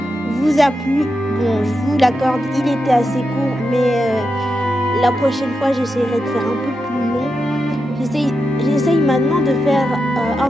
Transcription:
Already playing: F2 G#3 D4 F4
0.45 A#3 C4 G#4
0.99 G2 B3 D4 G4
1.53 B3 D4
2.05 C3 C4 D#4
2.55 C4
3.06 G3 D#4
3.59 A#3 C4 C5
4.10 G2 B3 G4 B4
4.63 F4
5.16 G#2 C4 D#4 G#4
5.68 C4
6.19 D#4 G4
6.70 C4 F4
7.20 D2 D4
7.71 A#3 C4
8.22 B3 D4 G4
8.72 G3 B3
9.21 B3 D4
9.73 G3 B3 B4
10.24 D#2 G3 D#4 C5

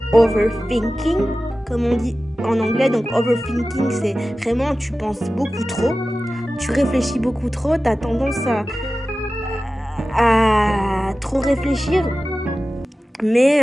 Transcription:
Already playing: C2 A#4
0.13 F3 A#3 D#4
0.25 G1 G4
0.59 F4
0.83 D#4
0.95 A1
1.19 G3 C4 D#4
1.68 D2
1.91 D3 C4 F#4 A4
2.38 G2 G3 A#3 F4 A4
2.62 G4
2.74 D3 G3 A#3 F4 A4
3.06 G#4 A#4
3.10 A#2
3.43 D#2 G#4
3.59 F4
3.67 F#4
3.79 G#2 G#3 B3 F#4 A#4
4.15 G#3 B3 F#4 A#4
4.38 G#2
4.51 C#2
5.08 C#2
5.20 F#2 F#3 A#3 F4 G#4
5.45 C#5
5.53 G#4
5.57 A#4
5.77 F2 F#3 A#3 F4 G#4
5.90 A#2 F#4
6.24 F4
6.47 D4
6.60 D2
6.83 D3 G#3 C4 F4
7.19 D2
7.31 C#2
8.01 C2 D#3 A#3 D4
8.26 G4
8.36 G2 D#3 A#3 D4
8.67 G1 A4
8.73 A#4
9.08 G#4
9.19 A#1
9.30 G1 A4
9.41 F1
9.98 D#3 A3 D4
10.11 C2
10.67 F3 A3 D4
10.81 A#1
11.17 A1
11.43 E4
11.53 C2
11.57 F4
11.77 D#4
11.87 D2 F3 A3 D4
11.91 E4
12.11 F4
12.22 D#2 F#4
12.45 D#3 F#3 C#4 F4
12.57 A#1
12.70 F#1
12.81 D#2

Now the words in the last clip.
overthinking, comme on dit en anglais. Donc overthinking, c'est vraiment tu penses beaucoup trop, tu réfléchis beaucoup trop, tu as tendance à, trop réfléchir. Mais